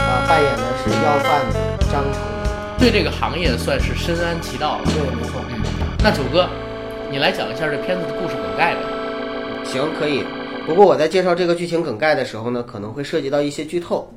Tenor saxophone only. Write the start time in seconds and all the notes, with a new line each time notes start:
Already playing: C#4
0.28 C#4
0.58 C4
0.92 C#4
1.24 C4
1.54 A3
1.77 G3
1.86 G#3
6.02 A3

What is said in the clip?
啊，扮演的是药贩子张长林。对这个行业算是深谙其道了。对，没错。嗯，那九哥，你来讲一下这片子的故事梗概呗。行，可以。不过我在介绍这个剧情梗概的时候呢，可能会涉及到一些剧透。